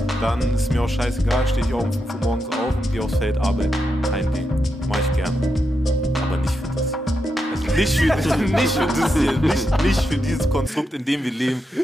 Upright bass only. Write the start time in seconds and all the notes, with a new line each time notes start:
Already playing: G1
0.41 G1
0.71 G1
1.18 G1
1.79 G1
2.70 G2
2.83 G1
3.00 F1
3.13 C2
3.61 C2
4.21 C2
4.51 C2
4.81 C2
5.25 C2
5.55 C2
6.03 C2
6.64 C2
7.68 G1
7.85 C2
7.98 G1
8.46 G1
9.06 G1
9.37 G1
9.67 G1
10.10 G1
10.40 G1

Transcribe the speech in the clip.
dann ist mir auch scheißegal, stehe ich auch um 5 Uhr morgens auf und gehe aufs Feld arbeiten. Kein Ding. Mache ich gerne. Aber nicht für das hier. Also nicht für, nicht für das hier, nicht, nicht für dieses Konstrukt, in dem wir leben.